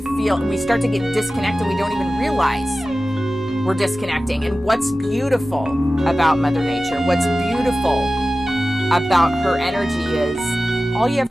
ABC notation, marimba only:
X:1
M:9/8
L:1/8
Q:3/8=64
K:Ebdor
V:1 name="Marimba"
D G D B C A C A C | C G C A B, A D A C | D G D B C A C A C | C G C A B, G B, G B, |]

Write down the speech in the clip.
feel we start to get disconnected and we don't even realize we're disconnecting. And what's beautiful about mother nature what's beautiful about her energy is all you have